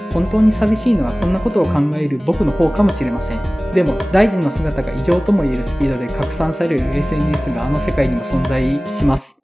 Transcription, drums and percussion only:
0.11 kick loud
0.11 cabasa soft
0.26 cabasa soft
0.54 cabasa medium
0.66 kick medium
0.66 cabasa medium
0.81 cabasa soft
1.09 cabasa medium
1.22 kick loud
1.22 snare medium
1.22 cabasa soft
1.37 cabasa soft
1.64 cabasa medium
2.33 kick loud
2.33 open hi-hat medium
2.33 cabasa soft
2.48 cabasa soft
2.76 open hi-hat soft
2.76 cabasa medium
2.89 kick loud
2.89 snare loud
2.89 open hi-hat medium
2.89 cabasa medium
3.03 open hi-hat soft
3.03 cabasa soft
3.31 open hi-hat soft
3.31 cabasa medium
3.44 kick loud
3.44 open hi-hat medium
3.44 cabasa medium
3.59 cabasa soft
3.87 open hi-hat soft
3.87 cabasa medium
4.00 kick loud
4.00 snare loud
4.00 open hi-hat medium
4.00 cabasa medium
4.14 open hi-hat soft
4.14 cabasa soft
4.43 cabasa medium
4.55 kick loud
4.55 open hi-hat medium
4.55 cabasa medium
4.69 open hi-hat soft
4.69 cabasa soft
4.97 open hi-hat soft
4.97 cabasa medium
5.11 kick loud
5.11 snare loud
5.11 open hi-hat medium
5.11 cabasa medium
5.26 open hi-hat soft
5.26 cabasa soft
5.54 open hi-hat soft
5.54 cabasa medium
5.57 open hi-hat soft
5.60 open hi-hat soft
5.64 kick loud
5.64 open hi-hat soft
5.67 open hi-hat medium
5.67 cabasa medium
5.71 open hi-hat soft
5.74 open hi-hat soft
5.78 snare soft
5.78 open hi-hat soft
5.81 open hi-hat soft
5.81 cabasa soft
6.09 open hi-hat soft
6.09 cabasa medium
6.22 kick loud
6.22 snare loud
6.22 open hi-hat medium
6.22 cabasa medium
6.37 open hi-hat soft
6.37 cabasa soft
6.64 open hi-hat soft
6.64 cabasa medium
6.78 kick loud
6.78 open hi-hat soft
6.78 cabasa medium
6.93 cabasa soft
7.20 open hi-hat soft
7.20 cabasa medium
7.34 kick loud
7.34 snare loud
7.34 open hi-hat medium
7.34 cabasa medium
7.48 open hi-hat soft
7.48 cabasa soft
7.76 open hi-hat soft
7.76 cabasa medium
7.89 kick loud
7.89 open hi-hat soft
7.89 cabasa medium
8.05 cabasa soft
8.31 open hi-hat soft
8.31 cabasa medium
8.44 kick loud
8.44 snare loud
8.44 open hi-hat medium
8.44 cabasa medium
8.59 open hi-hat soft
8.59 cabasa soft
8.87 open hi-hat soft
8.87 cabasa medium
9.00 kick loud
9.00 open hi-hat medium
9.00 cabasa medium
9.14 open hi-hat soft
9.14 cabasa soft

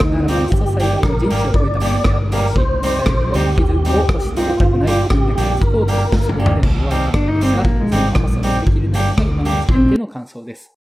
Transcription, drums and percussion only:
0.00 kick loud
0.00 cross-stick loud
0.28 closed hi-hat loud
0.28 tambourine medium
0.52 kick loud
0.80 closed hi-hat medium
0.80 tambourine medium
1.03 kick loud
1.03 cross-stick loud
1.30 closed hi-hat medium
1.30 tambourine medium
1.54 kick loud
1.80 closed hi-hat medium
1.80 tambourine medium
2.04 kick loud
2.04 cross-stick loud
2.32 closed hi-hat loud
2.32 tambourine medium
2.56 kick loud
2.83 closed hi-hat loud
2.83 tambourine medium
3.06 kick loud
3.06 cross-stick loud
3.34 closed hi-hat medium
3.34 tambourine medium
3.58 kick loud
3.85 closed hi-hat medium
3.85 tambourine medium
4.09 kick loud
4.09 cross-stick loud
4.37 closed hi-hat loud
4.37 tambourine medium
4.60 kick loud
4.87 closed hi-hat loud
4.87 tambourine medium
5.10 kick loud
5.10 cross-stick loud
5.38 closed hi-hat medium
5.38 tambourine medium
5.62 kick loud
5.88 closed hi-hat medium
5.88 tambourine medium
6.12 kick loud
6.12 snare medium
6.29 mid tom medium
6.40 tambourine medium
6.46 floor tom loud
6.63 kick loud
6.63 crash medium
6.91 closed hi-hat medium
6.91 tambourine medium
7.14 kick loud
7.14 cross-stick loud
7.41 closed hi-hat medium
7.41 tambourine medium
7.65 kick loud
7.92 closed hi-hat medium
7.92 tambourine medium
8.15 kick loud
8.15 cross-stick loud
8.43 closed hi-hat loud
8.43 tambourine medium
8.67 kick loud
8.94 closed hi-hat medium
8.94 tambourine medium
9.18 kick loud
9.18 cross-stick loud
9.45 closed hi-hat medium
9.45 tambourine medium
9.69 kick loud

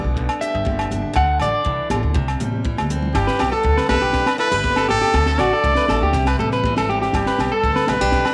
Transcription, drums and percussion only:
0.17 kick medium
0.17 muted conga soft
0.29 cross-stick medium
0.29 low agogo medium
0.42 closed hi-hat medium
0.42 muted conga soft
0.66 kick loud
0.66 high conga medium
0.79 cross-stick medium
0.79 low agogo medium
0.91 closed hi-hat soft
0.91 muted conga soft
0.91 high conga medium
1.16 kick medium
1.16 cross-stick medium
1.16 muted conga soft
1.16 low agogo medium
1.40 cross-stick medium
1.40 closed hi-hat medium
1.40 low conga medium
1.40 low agogo medium
1.66 kick medium
1.90 cross-stick medium
1.90 closed hi-hat medium
1.90 high conga loud
1.90 low agogo medium
2.15 kick loud
2.15 muted conga soft
2.28 cross-stick medium
2.28 low agogo medium
2.40 closed hi-hat medium
2.40 muted conga soft
2.40 high conga medium
2.53 high conga medium
2.65 kick loud
2.65 high conga medium
2.77 cross-stick medium
2.77 high conga medium
2.77 low agogo medium
2.90 closed hi-hat medium
2.90 low conga medium
3.02 low conga medium
3.15 kick medium
3.15 snare medium
3.15 low agogo medium
3.27 snare medium
3.39 snare medium
3.39 low agogo medium
3.65 kick loud
3.77 snare medium
3.89 snare medium
3.89 high conga loud
3.89 low agogo medium
4.13 kick loud
4.13 snare medium
4.13 muted conga soft
4.26 snare medium
4.26 low agogo medium
4.39 muted conga soft
4.52 snare soft
4.64 kick loud
4.64 high conga medium
4.76 snare medium
4.76 low agogo medium
4.89 muted conga soft
4.89 high conga medium
5.01 snare soft
5.14 kick medium
5.14 snare medium
5.14 muted conga soft
5.14 low agogo medium
5.26 snare medium
5.38 snare medium
5.38 low agogo medium
5.64 kick medium
5.75 snare medium
5.88 snare medium
5.88 high conga loud
5.88 low agogo medium
6.13 kick loud
6.13 snare medium
6.13 muted conga soft
6.25 snare medium
6.25 low agogo medium
6.39 muted conga soft
6.39 high conga medium
6.51 snare soft
6.64 kick loud
6.64 high conga medium
6.76 snare medium
6.76 low agogo medium
6.89 muted conga soft
7.02 snare soft
7.13 kick loud
7.13 snare medium
7.13 muted conga soft
7.13 low agogo medium
7.26 snare medium
7.39 snare medium
7.39 low agogo medium
7.64 kick medium
7.76 snare medium
7.87 snare medium
7.87 high conga loud
7.87 low agogo medium
8.12 kick loud
8.12 snare medium
8.12 muted conga soft
8.25 snare medium
8.25 low agogo medium

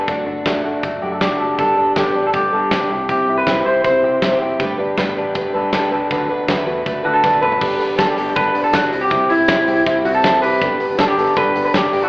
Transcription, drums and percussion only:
0.08 kick medium
0.08 closed hi-hat medium
0.46 kick loud
0.46 snare medium
0.46 closed hi-hat medium
0.83 kick medium
0.83 closed hi-hat medium
1.21 kick medium
1.21 snare loud
1.21 closed hi-hat medium
1.59 kick medium
1.59 closed hi-hat medium
1.96 kick loud
1.96 snare medium
1.96 closed hi-hat medium
2.33 kick loud
2.33 closed hi-hat medium
2.71 kick loud
2.71 snare loud
2.71 closed hi-hat medium
3.09 kick medium
3.09 closed hi-hat medium
3.47 kick loud
3.47 snare medium
3.47 closed hi-hat medium
3.84 kick loud
3.84 closed hi-hat medium
4.22 kick medium
4.22 snare medium
4.22 closed hi-hat medium
4.60 kick loud
4.60 closed hi-hat medium
4.98 kick loud
4.98 snare loud
4.98 closed hi-hat medium
5.35 kick loud
5.35 closed hi-hat medium
5.73 kick loud
5.73 snare loud
5.73 closed hi-hat medium
6.11 kick medium
6.11 closed hi-hat medium
6.48 kick loud
6.48 snare loud
6.48 closed hi-hat medium
6.86 kick medium
6.86 closed hi-hat medium
7.24 kick loud
7.24 snare soft
7.33 high tom medium
7.43 mid tom medium
7.52 floor tom medium
7.61 kick loud
7.61 crash medium
7.81 open hi-hat medium
7.98 kick loud
7.98 snare loud
7.98 closed hi-hat medium
8.18 open hi-hat medium
8.36 kick loud
8.36 closed hi-hat medium
8.55 open hi-hat medium
8.73 kick loud
8.73 snare loud
8.73 closed hi-hat medium
8.93 open hi-hat medium
9.10 kick loud
9.10 closed hi-hat medium
9.30 open hi-hat medium
9.48 kick loud
9.48 snare loud
9.48 closed hi-hat medium
9.68 open hi-hat medium
9.86 kick loud
9.86 closed hi-hat medium
10.05 open hi-hat medium
10.24 kick loud
10.24 snare loud
10.24 closed hi-hat medium
10.43 open hi-hat medium
10.62 kick loud
10.62 closed hi-hat medium
10.80 open hi-hat medium
10.98 kick loud
10.98 snare loud
10.98 closed hi-hat medium
11.18 open hi-hat medium
11.36 kick loud
11.36 closed hi-hat medium
11.56 open hi-hat medium
11.74 kick loud
11.74 snare loud
11.74 closed hi-hat medium
11.93 open hi-hat medium

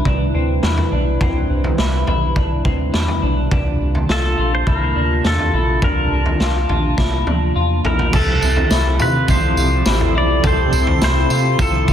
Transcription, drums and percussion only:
0.05 kick medium
0.05 floor tom medium
0.63 snare loud
0.77 floor tom medium
1.21 kick medium
1.21 floor tom loud
1.64 floor tom medium
1.78 snare loud
2.07 floor tom medium
2.36 kick medium
2.36 floor tom medium
2.65 kick medium
2.94 snare loud
3.08 floor tom medium
3.51 kick medium
3.51 floor tom loud
3.95 floor tom medium
4.09 snare loud
4.67 kick medium
4.67 floor tom medium
5.25 snare loud
5.39 floor tom medium
5.82 kick medium
5.82 floor tom loud
6.26 floor tom medium
6.40 snare medium
6.69 floor tom medium
6.98 kick medium
6.98 snare medium
7.27 high tom medium
7.85 floor tom medium
7.99 floor tom medium
8.13 kick loud
8.13 floor tom loud
8.13 crash medium
8.13 tambourine medium
8.42 tambourine medium
8.56 floor tom medium
8.71 snare loud
8.71 tambourine medium
8.99 floor tom medium
8.99 tambourine medium
9.28 kick medium
9.28 floor tom medium
9.28 tambourine medium
9.57 tambourine medium
9.86 snare loud
9.86 tambourine loud
10.01 floor tom medium
10.44 kick loud
10.44 floor tom loud
10.44 tambourine medium
10.73 tambourine medium
10.87 floor tom medium
11.02 snare loud
11.02 tambourine medium
11.30 tambourine medium
11.59 kick medium
11.59 floor tom medium
11.59 tambourine medium
11.88 kick medium
11.88 tambourine medium

